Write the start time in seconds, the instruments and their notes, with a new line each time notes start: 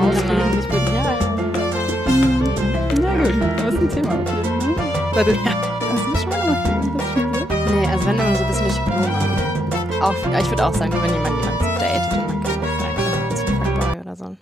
Already playing: upright bass C2
0.01 upright piano F3 F4 F5, trumpet section A#4, high bongo, high conga, maracas
0.19 high bongo, high timbale, maracas
0.36 upright piano A#3 A#4 C5, trumpet section A#4, high conga, high timbale
0.52 high bongo, high conga, high timbale, low timbale, maracas
0.69 upright bass C2, upright piano F3 F4 F5, trumpet section D5, high bongo, high conga, maracas
0.86 high bongo, high conga, high timbale, maracas
1.03 upright bass E2, upright piano A#3 A#4 C5, high bongo, high conga, maracas
1.20 upright bass F2, high bongo, low bongo, high conga, high timbale, low timbale, maracas
1.37 upright piano F3 F4 F5, high bongo, high conga, high timbale, maracas
1.54 upright piano F3 F4 F5, trumpet section D5, high bongo, high timbale, maracas
1.71 trumpet section C5, high conga, high timbale, maracas
1.88 upright piano A3 A4 C5, high bongo, high conga, low timbale, maracas
2.06 upright bass C2, upright piano F3 F4 F5, trumpet section C5, high bongo, high conga, high timbale, maracas
2.23 high bongo, high conga, low conga, high timbale, maracas
2.40 upright piano A3 A4 C5, trumpet section D5, high bongo, high conga, low conga
2.56 upright bass C2, trumpet section C5, high bongo, low bongo, high conga, high timbale, low timbale, maracas
2.74 upright piano E3 E4 E5, high bongo, high conga, maracas
2.90 trumpet section A#4, high bongo, high conga, high timbale, maracas
3.07 upright piano G3 G4 A#4, high conga, high timbale
3.24 high bongo, high conga, maracas
3.40 upright bass E2, upright piano E3 E4 E5, high bongo, low timbale, maracas
3.58 high bongo, high conga, maracas
3.69 high conga
3.75 upright bass E2, upright piano G3 G4 A#4, high bongo, low timbale
3.81 low conga
3.92 upright bass F2, high bongo, low bongo, low timbale, maracas
4.04 low conga
4.10 upright piano F3 F4 F5, high bongo, low timbale, maracas
4.15 low conga
4.26 upright piano F3 F4 F5, trumpet section A4, cowbell, low agogo, maracas
4.43 upright piano A3 A4 C5, trumpet section C5, high conga, low agogo, maracas
4.60 trumpet section C5, cowbell, high conga, low timbale, maracas
4.76 upright bass F2, upright piano F3 F4 F5, trumpet section D5, cowbell, high conga, maracas
4.94 cowbell, high conga, low conga, low agogo, maracas
5.11 upright piano A3 A4 C5, trumpet section C5, high conga
5.28 upright bass A#1, cowbell, high conga, low timbale, low agogo, maracas
5.46 upright piano F3 F4 F5, trumpet section D5, cowbell, high conga, maracas
5.63 cowbell, low agogo, maracas
5.80 upright piano A#3 A4 A#4, trumpet section D5, high conga, low agogo, maracas
5.96 cowbell, high conga, low timbale, low agogo, maracas
6.13 upright bass F2, upright piano A#3 A4 A#4, trumpet section E5, high conga, maracas
6.31 trumpet section F5, cowbell, high conga, low agogo, maracas
6.47 upright piano F3 F4 F5, high conga
6.64 upright bass D#2, upright piano A#3 A4 A#4, cowbell, high conga, low timbale, low agogo, maracas
6.82 high conga, low agogo, maracas
6.99 upright piano G3 G4 G5, trumpet section A#4, cowbell, low agogo, maracas
7.15 upright piano A#3 A#4 C#5, trumpet section C#5, high conga, low agogo
7.33 trumpet section C#5, cowbell, high conga, low timbale, maracas
7.49 upright bass D#2, upright piano G3 G4 G5, trumpet section D#5, cowbell, high conga, maracas
7.67 cowbell, high conga, low conga, low agogo, maracas
7.83 upright piano A#3 A#4 C#5, trumpet section C#5, high conga, low conga, maracas
8.00 upright bass C2, cowbell, high conga, low timbale, low agogo, maracas
8.18 upright piano G3 G4 G5, trumpet section E5, cowbell, high conga, maracas
8.34 cowbell, low agogo, maracas
8.52 upright piano A#3 A#4 C5, trumpet section E5, high conga, low agogo, maracas
8.69 cowbell, high conga, low timbale, low agogo, maracas
8.86 upright bass G2, upright piano A#3 A#4 C5, trumpet section F5, high conga, maracas
8.98 high conga
9.03 trumpet section G5, cowbell, high timbale, low agogo, maracas
9.20 upright piano G3 G4 G5, low conga, high timbale, maracas
9.33 low conga
9.37 upright bass F2, upright piano A#3 A#4 C5, cowbell, low agogo, maracas
9.44 low conga
9.55 low conga, low timbale, low agogo, maracas
9.67 low conga
9.71 upright piano F3 F4 F5, trumpet section A4, cowbell, high conga, low agogo, maracas
9.89 upright piano A3 A4 C5, trumpet section C5, high conga, low agogo
10.06 trumpet section C5, cowbell, high conga, low timbale, maracas
10.22 upright bass C2, upright piano F3 F4 F5, cowbell, high conga, maracas
10.26 trumpet section D5
10.40 cowbell, high conga, low conga, low agogo, maracas
10.57 upright piano A3 A4 C5, maracas
10.73 upright bass A#1, cowbell, high conga, low timbale, low agogo, maracas
10.91 upright piano F3 F4 F5, trumpet section D5, cowbell, high conga, maracas
11.08 cowbell, high conga, low agogo, maracas
11.25 upright piano A#3 A4 A#4, trumpet section D5, high conga, low agogo, maracas
11.42 cowbell, high conga, low timbale, low agogo, maracas
11.60 upright bass F2, upright piano A#3 A4 A#4, trumpet section E5, high conga, maracas
11.76 trumpet section F5, cowbell, high conga, low agogo, maracas
11.94 upright piano F3 F4 F5, high conga
12.11 upright bass D#2, upright piano A#3 A4 A#4, cowbell, high conga, low timbale, low agogo, maracas
12.28 high conga, low agogo, maracas
12.44 upright piano G3 G4 G5, trumpet section A#4, cowbell, low agogo, maracas
12.62 upright piano A#3 A#4 C#5, trumpet section C#5, high conga, low agogo
12.79 cowbell, high conga, low timbale, maracas
12.96 upright bass A#1, upright piano G3 G4 G5, trumpet section C#5, cowbell, high conga, maracas
13.13 cowbell, high conga, low conga, low agogo, maracas
13.30 upright piano A#3 A#4 C#5, high conga, low conga, maracas
13.37 trumpet section C#5
13.47 upright bass C2, cowbell, high conga, low timbale, low agogo, maracas
13.60 trumpet section C#5
13.64 upright piano G3 G4 G5, cowbell, high conga, maracas
13.81 trumpet section D5, cowbell, low agogo, maracas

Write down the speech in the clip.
Ausreden. Genau. Ich bin, ja, ja, ja, okay. Hm. Na gut, aber ist ein Thema auf jeden Fall, ne? Warte, Ja. hast du das schon mal gemacht, Julia? Hast du schon gesagt? Nee, also wenn immer so ein bisschen durch die Blume. Auch, ich würde auch sagen, nur wenn jemand jemand so datet und man kann auch sagen, "Ugh, was für ein Fuckboy oder so.